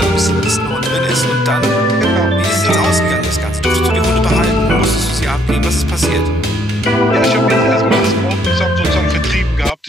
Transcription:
0.00 0.40 F2 medium
0.00 0.42 G#3 soft
0.00 0.42 D4 medium
0.00 0.42 G4 medium
0.00 0.40 A#4 medium
0.00 hi-hat pedal medium
0.00 ride medium
0.29 ride soft
0.42 0.66 A2 medium
0.42 0.70 A4 medium
0.42 ride medium
0.68 0.75 A2 soft
0.68 0.83 B4 medium
0.81 1.20 C3 medium
0.81 hi-hat pedal medium
0.81 ride medium
0.86 1.10 C5 medium
1.09 1.60 B4 loud
1.09 snare medium
1.09 ride soft
1.22 1.61 B2 medium
1.22 ride medium
1.51 2.00 D5 loud
1.62 2.01 A2 medium
1.62 2.02 A3 soft
1.62 2.02 C4 medium
1.62 2.03 G4 medium
1.62 2.03 B4 medium
1.62 hi-hat pedal medium
1.62 ride medium
1.90 ride soft
2.03 2.42 F#2 medium
2.03 2.26 F#3 soft
2.03 2.27 C4 medium
2.03 2.27 E4 medium
2.03 2.27 A4 medium
2.03 2.29 C5 medium
2.03 ride medium
2.31 2.44 D5 medium
2.42 2.82 G2 medium
2.42 2.69 E5 loud
2.42 hi-hat pedal medium
2.42 ride medium
2.69 3.20 F3 medium
2.69 3.20 D#4 medium
2.69 3.20 G4 medium
2.69 3.21 A4 loud
2.69 3.20 D#5 loud
2.69 ride soft
2.83 3.07 F2 medium
2.83 ride medium
3.10 3.17 F2 soft
3.23 3.62 D2 medium
3.23 hi-hat pedal medium
3.23 ride medium
3.63 4.02 E2 medium
3.63 3.89 B3 medium
3.63 3.89 F#4 medium
3.63 3.90 G4 medium
3.63 3.90 B4 medium
3.63 ride medium
3.90 4.28 A3 medium
3.90 4.27 A4 medium
4.03 4.42 B1 medium
4.03 hi-hat pedal soft
4.03 ride medium
4.30 4.42 E3 medium
4.30 4.43 G3 medium
4.30 4.68 A3 medium
4.30 4.42 D4 medium
4.30 4.43 F#4 medium
4.30 4.68 A4 loud
4.30 ride medium
4.43 4.82 G1 medium
4.43 ride medium
4.69 4.82 E3 medium
4.69 4.82 G3 medium
4.69 4.84 B3 medium
4.69 4.82 D4 medium
4.69 4.82 F#4 medium
4.69 4.84 F#4 medium
4.69 4.84 G4 medium
4.69 4.83 B4 medium
4.82 5.21 A1 medium
4.82 hi-hat pedal medium
4.82 ride medium
5.09 ride medium
5.22 5.62 B1 medium
5.22 ride medium
5.49 5.62 A3 medium
5.49 5.62 D4 medium
5.49 5.62 F4 medium
5.62 6.02 D2 loud
5.62 hi-hat pedal medium
5.62 ride medium
5.89 ride soft
6.01 6.41 E2 medium
6.01 6.27 E3 medium
6.01 6.27 D4 medium
6.01 6.27 G#4 medium
6.01 6.27 B4 medium
6.01 ride medium
6.42 6.82 G#2 medium
6.42 hi-hat pedal medium
6.42 ride medium
6.69 ride soft
6.82 7.22 A2 medium
6.82 7.10 B4 medium
6.82 ride medium
6.86 7.11 B3 medium
6.86 7.10 E4 medium
6.86 7.11 G4 medium
7.10 7.48 A3 medium
7.10 7.48 C4 medium
7.10 7.48 E4 medium
7.10 7.48 A4 loud
7.23 7.62 B2 medium
7.23 hi-hat pedal medium
7.23 ride medium
7.50 7.62 A3 medium
7.50 7.88 A3 medium
7.50 7.62 C4 medium
7.50 7.88 C4 medium
7.50 7.88 E4 medium
7.50 7.63 G4 medium
7.50 7.88 A4 loud
7.50 7.63 B4 medium
7.50 ride medium
7.63 8.02 A2 medium
7.91 8.03 A3 medium
7.91 8.00 B3 medium
7.91 8.03 C4 medium
7.91 8.00 E4 medium
7.91 8.03 G4 medium
7.91 8.00 G4 medium
7.91 7.99 B4 loud
7.91 8.03 B4 medium
7.91 snare medium
8.04 8.43 G2 medium
8.04 hi-hat pedal medium
8.04 ride medium
8.31 ride medium
8.43 8.83 F2 medium
8.43 8.83 C5 loud
8.43 ride medium
8.84 9.23 D2 loud
8.84 9.08 D#3 medium
8.84 9.08 A3 medium
8.84 9.08 D4 medium
8.84 9.23 D5 medium
8.84 hi-hat pedal medium
8.84 ride medium
9.10 ride soft
9.24 9.63 A#1 medium
9.24 ride medium
9.64 9.70 C#2 medium
9.64 snare medium
9.64 hi-hat pedal medium

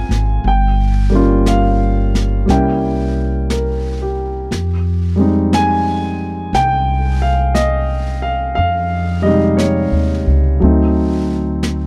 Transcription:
0.00 0.44 G#3 soft
0.00 0.45 A#3 soft
0.00 0.45 C4 soft
0.00 0.45 D#4 soft
0.00 0.46 F4 soft
0.00 0.46 F5 medium
0.00 0.49 G#5 medium
0.09 0.42 G#1 medium
0.09 snare soft
0.44 2.44 G1 medium
0.44 1.44 G5 medium
0.44 brush sweep soft
1.10 2.44 G3 medium
1.10 2.46 A#3 soft
1.10 2.48 C#4 soft
1.15 2.50 F4 medium
1.46 2.45 F5 medium
1.46 brush sweep soft
1.46 snare soft
1.46 hi-hat pedal medium
2.15 snare soft
2.46 4.47 C2 medium
2.46 4.50 G3 medium
2.46 4.51 A#3 soft
2.46 4.51 C#4 medium
2.46 brush sweep soft
2.46 snare soft
2.50 4.52 E4 medium
2.50 4.13 G5 medium
3.50 4.30 A#4 soft
3.50 brush sweep soft
3.50 snare soft
3.50 hi-hat pedal soft
4.02 4.73 G4 soft
4.51 6.49 F2 medium
4.51 brush sweep soft
4.51 snare soft
5.16 8.56 G3 soft
5.16 8.57 G#3 soft
5.16 8.57 C4 soft
5.21 8.58 D#4 medium
5.53 6.50 G#5 medium
5.53 brush sweep soft
5.53 snare soft
5.53 hi-hat pedal soft
6.53 8.52 C2 medium
6.53 7.18 G5 medium
6.53 brush sweep soft
6.53 snare soft
7.22 7.56 F5 medium
7.55 8.18 D#5 medium
7.55 brush sweep soft
7.55 snare soft
7.55 hi-hat pedal medium
8.22 8.54 F5 medium
8.55 9.89 F2 medium
8.55 9.20 F5 medium
8.55 brush sweep soft
9.22 10.60 G3 medium
9.22 10.61 G#3 soft
9.22 9.55 D#5 medium
9.26 10.62 C3 soft
9.26 10.62 D#4 medium
9.57 10.56 C#5 medium
9.57 brush sweep soft
9.57 snare soft
9.57 hi-hat pedal soft
9.92 10.23 D#2 medium
10.26 10.58 C#2 medium
10.60 11.86 D2 medium
10.60 11.86 F#3 medium
10.60 11.86 A3 soft
10.60 11.86 C4 soft
10.60 brush sweep soft
10.65 11.86 D#4 medium
11.63 brush sweep soft
11.63 snare soft
11.63 hi-hat pedal soft

